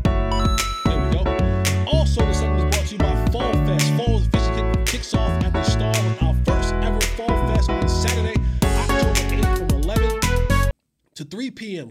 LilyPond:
<<
  \new Staff \with { instrumentName = "Analog synth lead" } { \time 4/4 \key fis \minor \tempo 4 = 112 r1 | r1 | r1 | r1 |
r8 cis''16 r8. fis'16 r8. a'8 b'16 r16 cis''16 r16 | }
  \new Staff \with { instrumentName = "Grand piano" } { \time 4/4 \key fis \minor <a e' fis' cis''>4 r8 <a e' fis' cis''>8 r16 <a e' fis' cis''>4 r8. | <a d' fis' cis''>4 r8 <a d' fis' e''>8 r16 <a d' fis' cis''>4 r8. | <a e' fis' cis''>4 r8 <a e' fis' cis''>8 r16 <a e' fis' cis''>4 r8. | <gis e' fis' b'>4 r8 <gis e' fis' b'>8 r16 <gis e' fis' b'>4 r8. |
<a cis' fis' gis' cis''>16 r16 <a cis' fis' gis' cis''>4~ <a cis' fis' gis' cis''>16 r2 r16 | }
  \new Staff \with { instrumentName = "FM bass" } { \clef bass \time 4/4 \key fis \minor fis,,4. fis,,16 cis,8. fis,4 cis,8 | d,4. d,16 a,,8. d4 a,,8 | a,,4. a,,16 e,8. a,4 b,,8 | e,,4. e,,16 b,,8. e,4 b,,8 |
fis,,8. fis,,2~ fis,,16 e,,8 fis,,8 | }
  \new DrumStaff \with { instrumentName = "Drums" } \drummode { \time 4/4 bd8. bd16 hc8 bd8 bd8 bd8 hc4 | bd4 hc8 bd8 bd8 bd8 hc4 | bd8. bd16 hc8 bd8 bd8 bd8 hc4 | bd4 hc8 bd8 bd8 bd8 hc8 bd8 |
<cymc hh bd>16 hh16 hh16 <hh bd>16 <hc hh>16 hh16 <hh bd>16 hh16 <hh bd>16 hh16 <hh bd>16 hh16 <hc hh>16 hh16 hho16 hh16 | }
>>